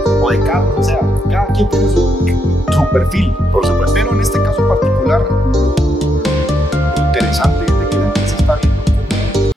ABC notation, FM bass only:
X:1
M:4/4
L:1/8
Q:1/4=126
K:Gm
V:1 name="FM bass" clef=bass
G,,, G,,, G,,, G,,, G,,, G,,, G,,, G,,, | F,,, F,,, F,,, F,,, F,,, F,,, F,,, F,,, | G,,, G,,, G,,, G,,, G,,, G,,, G,,, C,, | D,, D,, D,, D,, D,, D,, D,, F,,, |
G,,, G,,, G,,, G,,, G,,, G,,, G,,, G,,, |]